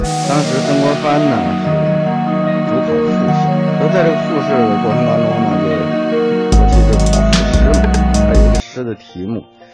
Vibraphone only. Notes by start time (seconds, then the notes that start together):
0.03 F#5
0.24 C#5
0.64 E5
1.16 E5
1.26 F#5
1.65 D#5
1.85 D#5
2.06 F#5
2.26 D#5
2.67 D#5
2.88 A#4
3.08 D#5
3.28 F#5
3.48 C#5
3.68 D#5
3.89 E5
4.19 D#5
4.39 E5
4.49 F#5
4.90 D#5
5.10 D#5
5.31 F#5
5.51 D#5
5.91 D#5
6.12 A#4
6.52 F#5
6.72 C#5
6.93 D#5
7.13 E5
7.43 D#5
7.64 E5
7.74 F#5
8.14 D#5
8.34 D#5
8.55 F#5